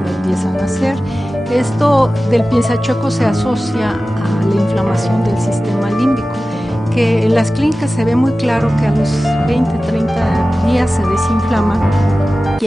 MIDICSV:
0, 0, Header, 1, 2, 480
1, 0, Start_track
1, 0, Key_signature, -1, "minor"
1, 0, Tempo, 545455
1, 10, Time_signature, 6, 3, 24, 8
1, 970, Tempo, 522193
1, 2410, Tempo, 548948
1, 3850, Tempo, 583090
1, 5290, Tempo, 627615
1, 7210, Tempo, 550459
1, 9130, Tempo, 520833
1, 10800, End_track
2, 0, Start_track
2, 0, Title_t, "Grand piano"
2, 0, Program_c, 0, 0
2, 0, Control_c, 0, 64, 127
2, 0, Note_on_c, 0, 42, 61
2, 26, Control_c, 0, 64, 0
2, 120, Note_on_c, 0, 54, 40
2, 157, Control_c, 0, 64, 127
2, 246, Note_on_c, 0, 57, 44
2, 315, Note_off_c, 0, 54, 0
2, 363, Note_on_c, 0, 69, 42
2, 439, Note_off_c, 0, 57, 0
2, 479, Note_on_c, 0, 74, 68
2, 561, Note_off_c, 0, 69, 0
2, 600, Note_on_c, 0, 69, 51
2, 680, Note_off_c, 0, 74, 0
2, 699, Note_off_c, 0, 42, 0
2, 727, Note_on_c, 0, 43, 61
2, 728, Note_off_c, 0, 69, 0
2, 752, Control_c, 0, 64, 0
2, 840, Note_on_c, 0, 50, 49
2, 904, Control_c, 0, 64, 127
2, 959, Note_on_c, 0, 58, 49
2, 1034, Note_off_c, 0, 50, 0
2, 1077, Note_on_c, 0, 67, 48
2, 1152, Note_off_c, 0, 58, 0
2, 1185, Note_on_c, 0, 74, 63
2, 1267, Note_off_c, 0, 67, 0
2, 1308, Note_on_c, 0, 70, 54
2, 1380, Note_off_c, 0, 74, 0
2, 1412, Note_off_c, 0, 43, 0
2, 1420, Note_on_c, 0, 45, 71
2, 1431, Note_off_c, 0, 70, 0
2, 1453, Control_c, 0, 64, 0
2, 1541, Note_on_c, 0, 52, 46
2, 1577, Control_c, 0, 64, 127
2, 1681, Note_on_c, 0, 57, 47
2, 1745, Note_off_c, 0, 52, 0
2, 1795, Note_on_c, 0, 64, 51
2, 1877, Note_off_c, 0, 57, 0
2, 1920, Note_on_c, 0, 73, 53
2, 1996, Note_off_c, 0, 64, 0
2, 2028, Note_on_c, 0, 69, 51
2, 2119, Note_off_c, 0, 73, 0
2, 2155, Note_on_c, 0, 76, 59
2, 2232, Note_off_c, 0, 69, 0
2, 2274, Note_on_c, 0, 85, 80
2, 2355, Note_off_c, 0, 76, 0
2, 2386, Note_on_c, 0, 76, 63
2, 2471, Note_off_c, 0, 85, 0
2, 2504, Note_on_c, 0, 73, 60
2, 2583, Note_off_c, 0, 76, 0
2, 2621, Note_on_c, 0, 64, 59
2, 2703, Note_off_c, 0, 73, 0
2, 2744, Note_on_c, 0, 52, 53
2, 2824, Note_off_c, 0, 64, 0
2, 2840, Note_off_c, 0, 45, 0
2, 2866, Note_on_c, 0, 44, 81
2, 2874, Note_off_c, 0, 52, 0
2, 2898, Control_c, 0, 64, 0
2, 2989, Note_on_c, 0, 56, 54
2, 3050, Control_c, 0, 64, 127
2, 3109, Note_on_c, 0, 59, 59
2, 3190, Note_off_c, 0, 56, 0
2, 3230, Note_on_c, 0, 64, 54
2, 3310, Note_off_c, 0, 59, 0
2, 3348, Note_on_c, 0, 71, 79
2, 3431, Note_off_c, 0, 64, 0
2, 3477, Note_on_c, 0, 64, 58
2, 3550, Note_off_c, 0, 71, 0
2, 3577, Note_off_c, 0, 44, 0
2, 3587, Note_on_c, 0, 45, 67
2, 3603, Note_off_c, 0, 64, 0
2, 3626, Control_c, 0, 64, 0
2, 3714, Note_on_c, 0, 52, 55
2, 3764, Control_c, 0, 64, 127
2, 3830, Note_on_c, 0, 57, 57
2, 3912, Note_off_c, 0, 52, 0
2, 3943, Note_on_c, 0, 64, 60
2, 4026, Note_off_c, 0, 57, 0
2, 4062, Note_on_c, 0, 73, 79
2, 4140, Note_off_c, 0, 64, 0
2, 4178, Note_on_c, 0, 69, 63
2, 4260, Note_off_c, 0, 73, 0
2, 4286, Note_off_c, 0, 45, 0
2, 4302, Note_on_c, 0, 46, 83
2, 4307, Note_off_c, 0, 69, 0
2, 4334, Control_c, 0, 64, 0
2, 4434, Note_on_c, 0, 53, 54
2, 4496, Control_c, 0, 64, 127
2, 4556, Note_on_c, 0, 57, 54
2, 4629, Note_off_c, 0, 53, 0
2, 4670, Note_on_c, 0, 62, 55
2, 4751, Note_off_c, 0, 57, 0
2, 4796, Note_on_c, 0, 74, 58
2, 4869, Note_off_c, 0, 62, 0
2, 4916, Note_on_c, 0, 69, 55
2, 4993, Note_off_c, 0, 74, 0
2, 5050, Note_on_c, 0, 74, 55
2, 5115, Note_off_c, 0, 69, 0
2, 5170, Note_on_c, 0, 86, 76
2, 5244, Note_off_c, 0, 74, 0
2, 5286, Note_on_c, 0, 74, 58
2, 5362, Note_off_c, 0, 86, 0
2, 5408, Note_on_c, 0, 62, 57
2, 5477, Note_off_c, 0, 74, 0
2, 5513, Note_on_c, 0, 57, 50
2, 5598, Note_off_c, 0, 62, 0
2, 5643, Note_on_c, 0, 53, 50
2, 5713, Note_off_c, 0, 57, 0
2, 5730, Note_off_c, 0, 46, 0
2, 5761, Note_on_c, 0, 45, 68
2, 5767, Note_off_c, 0, 53, 0
2, 5785, Control_c, 0, 64, 0
2, 5888, Note_on_c, 0, 52, 51
2, 5953, Control_c, 0, 64, 127
2, 6008, Note_on_c, 0, 57, 44
2, 6084, Note_off_c, 0, 52, 0
2, 6118, Note_on_c, 0, 64, 46
2, 6204, Note_off_c, 0, 57, 0
2, 6250, Note_on_c, 0, 74, 69
2, 6320, Note_off_c, 0, 64, 0
2, 6369, Note_on_c, 0, 69, 52
2, 6445, Note_off_c, 0, 74, 0
2, 6470, Note_off_c, 0, 45, 0
2, 6493, Note_off_c, 0, 69, 0
2, 6494, Note_on_c, 0, 45, 58
2, 6511, Control_c, 0, 64, 0
2, 6623, Note_on_c, 0, 52, 43
2, 6632, Control_c, 0, 64, 127
2, 6740, Note_on_c, 0, 57, 49
2, 6814, Note_off_c, 0, 52, 0
2, 6861, Note_on_c, 0, 64, 46
2, 6934, Note_off_c, 0, 57, 0
2, 6979, Note_on_c, 0, 73, 63
2, 7055, Note_off_c, 0, 64, 0
2, 7102, Note_on_c, 0, 69, 50
2, 7166, Note_off_c, 0, 73, 0
2, 7188, Note_off_c, 0, 45, 0
2, 7204, Note_on_c, 0, 38, 84
2, 7212, Note_off_c, 0, 69, 0
2, 7228, Control_c, 0, 64, 0
2, 7328, Note_on_c, 0, 57, 52
2, 7389, Control_c, 0, 64, 127
2, 7449, Note_on_c, 0, 65, 55
2, 7523, Note_off_c, 0, 57, 0
2, 7570, Note_on_c, 0, 74, 59
2, 7644, Note_off_c, 0, 65, 0
2, 7677, Note_on_c, 0, 69, 59
2, 7765, Note_off_c, 0, 74, 0
2, 7794, Note_on_c, 0, 77, 80
2, 7879, Note_off_c, 0, 69, 0
2, 7910, Note_off_c, 0, 38, 0
2, 7919, Note_on_c, 0, 40, 70
2, 7925, Note_off_c, 0, 77, 0
2, 7953, Control_c, 0, 64, 0
2, 8038, Note_on_c, 0, 57, 52
2, 8074, Control_c, 0, 64, 127
2, 8156, Note_on_c, 0, 67, 55
2, 8239, Note_off_c, 0, 57, 0
2, 8273, Note_on_c, 0, 73, 61
2, 8357, Note_off_c, 0, 67, 0
2, 8397, Note_on_c, 0, 69, 54
2, 8476, Note_off_c, 0, 73, 0
2, 8523, Note_on_c, 0, 79, 86
2, 8597, Note_off_c, 0, 69, 0
2, 8624, Note_off_c, 0, 40, 0
2, 8633, Note_on_c, 0, 29, 72
2, 8640, Note_on_c, 0, 41, 80
2, 8649, Note_off_c, 0, 79, 0
2, 8670, Control_c, 0, 64, 0
2, 8752, Note_on_c, 0, 57, 60
2, 8806, Control_c, 0, 64, 127
2, 8892, Note_on_c, 0, 69, 54
2, 8954, Note_off_c, 0, 57, 0
2, 9007, Note_on_c, 0, 74, 58
2, 9083, Note_off_c, 0, 69, 0
2, 9128, Note_on_c, 0, 69, 58
2, 9203, Note_off_c, 0, 74, 0
2, 9252, Note_on_c, 0, 81, 61
2, 9327, Note_off_c, 0, 69, 0
2, 9370, Note_on_c, 0, 86, 85
2, 9449, Note_off_c, 0, 81, 0
2, 9488, Note_on_c, 0, 81, 67
2, 9568, Note_off_c, 0, 86, 0
2, 9618, Note_on_c, 0, 69, 61
2, 9685, Note_off_c, 0, 81, 0
2, 9731, Note_on_c, 0, 57, 63
2, 9808, Note_off_c, 0, 69, 0
2, 9852, Note_on_c, 0, 53, 60
2, 9923, Note_off_c, 0, 57, 0
2, 9974, Note_on_c, 0, 57, 56
2, 10042, Note_off_c, 0, 53, 0
2, 10043, Note_off_c, 0, 29, 0
2, 10047, Note_off_c, 0, 41, 0
2, 10079, Note_on_c, 0, 31, 79
2, 10091, Note_off_c, 0, 57, 0
2, 10092, Note_on_c, 0, 43, 84
2, 10106, Control_c, 0, 64, 0
2, 10198, Note_on_c, 0, 58, 57
2, 10231, Control_c, 0, 64, 127
2, 10319, Note_on_c, 0, 67, 57
2, 10392, Note_off_c, 0, 58, 0
2, 10436, Note_on_c, 0, 74, 55
2, 10514, Note_off_c, 0, 67, 0
2, 10555, Note_on_c, 0, 70, 62
2, 10635, Note_off_c, 0, 74, 0
2, 10680, Note_on_c, 0, 79, 87
2, 10756, Note_off_c, 0, 70, 0
2, 10783, Note_off_c, 0, 31, 0
2, 10790, Note_off_c, 0, 43, 0
2, 10800, Note_off_c, 0, 79, 0
2, 10800, End_track
0, 0, End_of_file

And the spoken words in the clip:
la empiezan a hacer. Esto del piensachueco se asocia a la inflamación del sistema límbico, que en las clínicas se ve muy claro que a los 20, 30 días se desinflama y